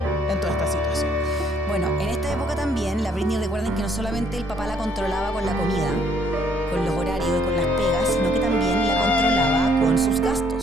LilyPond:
<<
  \new Staff \with { instrumentName = "Violin" } { \time 4/4 \key g \minor \tempo 4 = 68 d''2.~ d''8 r8 | r4 a'4 bes'2 | c''4. f''2 r8 | }
  \new Staff \with { instrumentName = "String section" } { \time 4/4 \key g \minor <a fis' d''>1 | <bes g' d''>1 | <c' a' c''>1 | }
  \new Staff \with { instrumentName = "Cello" } { \time 4/4 \key g \minor fis'2.~ fis'8 r8 | r2 g'8 f'8 ees'8 d'8 | f'8 ees'8 d'4 c'2 | }
  \new Staff \with { instrumentName = "Grand piano" } { \clef bass \time 4/4 \key g \minor d,8 a,8 d'8 fis'8 d,8 a,8 d'8 fis'8 | g,8 d8 d'8 g'8 g,8 d8 d''8 g'8 | f,8 c8 a8 a'8 f,8 c8 a8 a'8 | }
  \new Staff \with { instrumentName = "Sub bass" } { \clef bass \time 4/4 \key g \minor d,1 | g,,1 | f,,1 | }
>>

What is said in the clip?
en toda esta situación. Bueno, en esta época también, la Britney recuerden que no solamente el papá la controlaba con la comida, con los horarios y con las pegas, sino que también la controlaba con sus gastos.